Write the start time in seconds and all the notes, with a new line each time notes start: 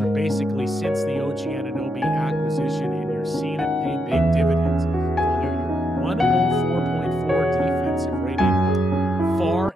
Already playing: G#2
0.03 A#4
0.30 C#4
0.58 F#4
0.84 A#4 C#5
1.16 C#4
1.46 D#4
1.75 C#4
2.02 D#3 G#5
2.30 A#4
2.58 C#4
2.83 F#4
3.08 A#4
3.34 C#4
3.59 D#4 F#5
3.85 C#4
4.11 E2 E5
4.40 G#4
4.65 C#4
4.93 F#4
5.17 G#4 G#5
5.43 C#4
5.69 D#4
5.97 C#4
6.20 B2 F#5
6.51 G#4
6.77 C#4
7.04 F#4
7.29 G#4 C#5
7.60 C#4
7.86 D#4
8.13 C#4
8.38 F#2 G#5
8.67 G#4
8.92 C#4
9.19 E4
9.43 G#4